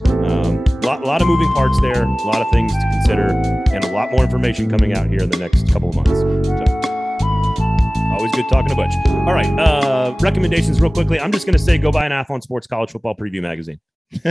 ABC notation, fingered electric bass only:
X:1
M:4/4
L:1/16
Q:"Swing 16ths" 1/4=80
K:Alyd
V:1 name="Fingered electric bass" clef=bass
A,,,3 z3 B,,,2 =C,,2 C,, z2 A,,, G,,,2 | A,,,3 z3 B,,,2 A,,2 A,,,2 z A,,, E,,, ^E,,, | F,,,3 z3 G,,,2 A,,,2 A,,, z2 F,,, ^E,,,2 | F,,,3 z3 G,,,2 A,,,2 G,,, z2 G,,, G,,,2 |]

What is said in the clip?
um, a lot lot of moving parts there, a lot of things to consider and a lot more information coming out here in the next couple of months. So always good talking to Butch. All right. Uh recommendations real quickly. I'm just gonna say go buy an Athlon Sports College Football Preview magazine.